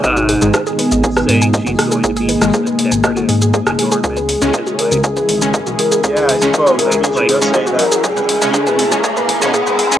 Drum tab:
HH |--o---o---o---o-|-oo---o---o---o-|--o---o---o---o-|-oo---o---o---o-|
SH |xx-xxx-xxx-xxx-x|xx-xxx-xxx-xxx-x|xx-xxx-xxx-xxx-x|xx-xxx-xxx-xxx-x|
SD |----r----r----r-|---r----r----r--|----------------|----------------|
T2 |oo--o--oo-o-oo--|o--oo-o-oo--o--o|o-ooo-o-ooo-o-oo|o-o-ooo-o-ooo-o-|
BD |o---o---o---o---|o---o---o---o---|o---o---o---o---|o---o---o---o---|

HH |--o---o---o---o-|
SH |xx-xxx-xxx-xxx-x|
SD |----------------|
T2 |oooooooooooooooo|
BD |o---o---o---o---|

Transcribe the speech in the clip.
uh, saying she's going to be just a decorative adornment to his life? Yeah, I suppose. I mean, she like- does say that he, he will be the, the content of